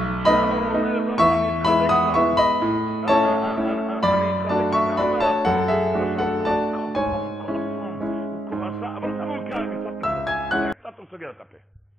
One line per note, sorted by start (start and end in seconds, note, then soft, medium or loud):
0.00 0.24 B1 medium
0.00 0.21 E5 loud
0.00 0.25 C#6 loud
0.25 0.69 A3 medium
0.25 0.69 B3 medium
0.25 0.70 D#4 medium
0.25 1.16 D#5 loud
0.25 1.19 B5 loud
0.73 1.16 A3 medium
0.73 1.16 B3 medium
0.73 1.16 D#4 medium
1.18 1.65 E2 medium
1.18 1.63 E5 loud
1.18 1.66 C#6 loud
1.65 2.10 G#3 medium
1.65 2.11 B3 medium
1.65 2.11 E4 medium
1.65 1.89 E5 medium
1.65 1.90 B5 loud
1.89 2.13 F#5 medium
1.89 2.14 D#6 loud
2.14 2.58 G#3 medium
2.14 2.58 B3 medium
2.14 2.58 E4 medium
2.14 2.37 E5 medium
2.14 2.38 C#6 loud
2.37 3.04 D#5 medium
2.37 3.08 B5 loud
2.62 3.07 A2 medium
3.08 3.53 A3 medium
3.08 3.53 C#4 medium
3.08 3.53 E4 medium
3.08 3.99 C#5 medium
3.08 4.03 A5 loud
3.57 3.99 A3 medium
3.57 3.99 C#4 medium
3.57 3.99 E4 medium
4.03 4.48 F#2 medium
4.03 4.47 D5 loud
4.03 4.50 B5 loud
4.49 4.94 A3 medium
4.49 4.94 D4 medium
4.49 4.95 F#4 medium
4.49 4.73 D5 medium
4.49 4.74 A5 medium
4.73 4.97 E5 medium
4.73 4.98 C#6 loud
4.97 5.42 A3 soft
4.97 5.42 D4 medium
4.97 5.42 F#4 medium
4.97 5.21 D5 medium
4.97 5.22 B5 medium
5.20 5.44 C#5 medium
5.20 5.45 A5 loud
5.45 5.92 F#2 medium
5.45 5.68 A4 medium
5.45 5.69 F#5 loud
5.68 6.16 G#4 medium
5.68 6.19 E5 medium
5.94 6.41 A3 medium
5.94 6.41 D4 soft
5.94 6.41 F#4 medium
6.18 6.43 A4 medium
6.18 6.45 F#5 medium
6.45 6.92 A3 soft
6.45 6.92 D4 soft
6.45 6.92 F#4 medium
6.45 6.93 D5 medium
6.45 6.96 A5 medium
6.95 7.46 G#2 medium
6.95 9.77 C#5 medium
6.95 9.80 G#5 medium
7.47 7.97 G#3 soft
7.47 7.97 C#4 medium
7.47 7.97 E4 soft
8.00 8.48 G#3 soft
8.00 8.49 C#4 soft
8.00 8.49 E4 soft
8.52 9.00 G#2 medium
9.03 9.51 G#3 soft
9.03 9.51 C4 soft
9.03 9.51 D#4 medium
9.55 10.01 G#3 soft
9.55 10.01 C4 soft
9.55 10.02 D#4 medium
10.03 10.51 C#2 medium
10.03 10.27 E5 medium
10.03 10.28 E6 medium
10.27 10.51 G#5 medium
10.27 10.52 G#6 medium
10.51 10.72 G#3 soft
10.51 10.72 C#4 medium
10.51 10.72 E4 medium
10.51 10.72 F#5 medium
10.51 10.72 F#6 medium